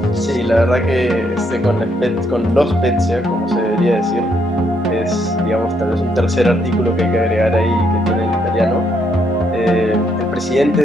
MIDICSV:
0, 0, Header, 1, 6, 480
1, 0, Start_track
1, 0, Key_signature, -4, "minor"
1, 0, Tempo, 535714
1, 507, Time_signature, 4, 2, 24, 8
1, 9688, End_track
2, 0, Start_track
2, 0, Title_t, "Analog synth lead"
2, 0, Program_c, 0, 81
2, 2431, Note_on_c, 0, 77, 103
2, 2910, Note_on_c, 0, 82, 111
2, 2924, Note_off_c, 0, 77, 0
2, 3148, Note_on_c, 0, 80, 102
2, 3161, Note_off_c, 0, 82, 0
2, 3386, Note_on_c, 0, 79, 111
2, 3399, Note_off_c, 0, 80, 0
2, 3868, Note_on_c, 0, 77, 97
2, 3881, Note_off_c, 0, 79, 0
2, 4351, Note_on_c, 0, 75, 98
2, 4365, Note_off_c, 0, 77, 0
2, 4587, Note_on_c, 0, 77, 97
2, 4600, Note_off_c, 0, 75, 0
2, 6027, Note_off_c, 0, 77, 0
2, 6270, Note_on_c, 0, 77, 110
2, 6750, Note_on_c, 0, 82, 117
2, 6763, Note_off_c, 0, 77, 0
2, 6989, Note_on_c, 0, 80, 106
2, 7002, Note_off_c, 0, 82, 0
2, 7223, Note_off_c, 0, 80, 0
2, 7228, Note_on_c, 0, 79, 110
2, 7674, Note_off_c, 0, 79, 0
2, 7710, Note_on_c, 0, 77, 94
2, 8059, Note_off_c, 0, 77, 0
2, 8059, Note_on_c, 0, 75, 94
2, 8190, Note_off_c, 0, 75, 0
2, 8190, Note_on_c, 0, 75, 97
2, 8431, Note_on_c, 0, 77, 93
2, 8444, Note_off_c, 0, 75, 0
2, 9688, Note_off_c, 0, 77, 0
2, 9688, End_track
3, 0, Start_track
3, 0, Title_t, "Analog synth pad"
3, 0, Program_c, 1, 89
3, 0, Note_on_c, 1, 53, 74
3, 0, Note_on_c, 1, 56, 71
3, 0, Note_on_c, 1, 60, 71
3, 0, Note_on_c, 1, 65, 69
3, 0, Note_on_c, 1, 70, 84
3, 2416, Note_off_c, 1, 70, 0
3, 2427, Note_on_c, 1, 68, 84
3, 6255, Note_off_c, 1, 68, 0
3, 6267, Note_on_c, 1, 72, 84
3, 9688, Note_off_c, 1, 53, 0
3, 9688, Note_off_c, 1, 56, 0
3, 9688, Note_off_c, 1, 60, 0
3, 9688, Note_off_c, 1, 65, 0
3, 9688, Note_off_c, 1, 72, 0
3, 9688, End_track
4, 0, Start_track
4, 0, Title_t, "Synth texture"
4, 0, Program_c, 2, 99
4, 0, Note_on_c, 2, 56, 78
4, 0, Note_on_c, 2, 77, 80
4, 2415, Note_off_c, 2, 56, 0
4, 2426, Note_on_c, 2, 56, 82
4, 2426, Note_on_c, 2, 68, 80
4, 2453, Note_off_c, 2, 77, 0
4, 9688, Note_off_c, 2, 56, 0
4, 9688, Note_off_c, 2, 68, 0
4, 9688, End_track
5, 0, Start_track
5, 0, Title_t, "Synth arpeggio sound"
5, 0, Program_c, 3, 84
5, 30, Note_on_c, 3, 44, 96
5, 154, Note_off_c, 3, 44, 0
5, 507, Note_on_c, 3, 41, 84
5, 695, Note_off_c, 3, 41, 0
5, 746, Note_on_c, 3, 41, 77
5, 872, Note_off_c, 3, 41, 0
5, 986, Note_on_c, 3, 53, 96
5, 1062, Note_off_c, 3, 53, 0
5, 1227, Note_on_c, 3, 56, 77
5, 1415, Note_off_c, 3, 56, 0
5, 1467, Note_on_c, 3, 44, 99
5, 1592, Note_off_c, 3, 44, 0
5, 1944, Note_on_c, 3, 41, 76
5, 2134, Note_off_c, 3, 41, 0
5, 2188, Note_on_c, 3, 41, 80
5, 2313, Note_off_c, 3, 41, 0
5, 2427, Note_on_c, 3, 41, 84
5, 2615, Note_off_c, 3, 41, 0
5, 2667, Note_on_c, 3, 41, 77
5, 2792, Note_off_c, 3, 41, 0
5, 2906, Note_on_c, 3, 53, 96
5, 2982, Note_off_c, 3, 53, 0
5, 3147, Note_on_c, 3, 56, 79
5, 3335, Note_off_c, 3, 56, 0
5, 3385, Note_on_c, 3, 53, 84
5, 3511, Note_off_c, 3, 53, 0
5, 3864, Note_on_c, 3, 41, 74
5, 4054, Note_off_c, 3, 41, 0
5, 4103, Note_on_c, 3, 41, 81
5, 4230, Note_off_c, 3, 41, 0
5, 4344, Note_on_c, 3, 53, 103
5, 4421, Note_off_c, 3, 53, 0
5, 4585, Note_on_c, 3, 56, 74
5, 4774, Note_off_c, 3, 56, 0
5, 4826, Note_on_c, 3, 53, 76
5, 4952, Note_off_c, 3, 53, 0
5, 5307, Note_on_c, 3, 41, 80
5, 5495, Note_off_c, 3, 41, 0
5, 5544, Note_on_c, 3, 41, 75
5, 5671, Note_off_c, 3, 41, 0
5, 5781, Note_on_c, 3, 53, 100
5, 5859, Note_off_c, 3, 53, 0
5, 6025, Note_on_c, 3, 56, 81
5, 6214, Note_off_c, 3, 56, 0
5, 6264, Note_on_c, 3, 53, 89
5, 6391, Note_off_c, 3, 53, 0
5, 6744, Note_on_c, 3, 41, 75
5, 6934, Note_off_c, 3, 41, 0
5, 6984, Note_on_c, 3, 41, 80
5, 7111, Note_off_c, 3, 41, 0
5, 7223, Note_on_c, 3, 53, 101
5, 7300, Note_off_c, 3, 53, 0
5, 7465, Note_on_c, 3, 56, 78
5, 7654, Note_off_c, 3, 56, 0
5, 7705, Note_on_c, 3, 53, 73
5, 7831, Note_off_c, 3, 53, 0
5, 8186, Note_on_c, 3, 41, 87
5, 8375, Note_off_c, 3, 41, 0
5, 8427, Note_on_c, 3, 41, 75
5, 8553, Note_off_c, 3, 41, 0
5, 8664, Note_on_c, 3, 53, 101
5, 8741, Note_off_c, 3, 53, 0
5, 8908, Note_on_c, 3, 56, 75
5, 9095, Note_off_c, 3, 56, 0
5, 9145, Note_on_c, 3, 53, 83
5, 9271, Note_off_c, 3, 53, 0
5, 9625, Note_on_c, 3, 53, 94
5, 9688, Note_off_c, 3, 53, 0
5, 9688, End_track
6, 0, Start_track
6, 0, Title_t, "Analog synth bass"
6, 0, Program_c, 4, 38
6, 0, Note_on_c, 4, 41, 86
6, 2404, Note_off_c, 4, 41, 0
6, 2426, Note_on_c, 4, 41, 84
6, 9688, Note_off_c, 4, 41, 0
6, 9688, End_track
0, 0, End_of_file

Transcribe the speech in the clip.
Sí, la verdad que este, con, los Spezia, como se debería decir, es, digamos, tal vez un tercer artículo que hay que agregar ahí que tiene el italiano eh, el presidente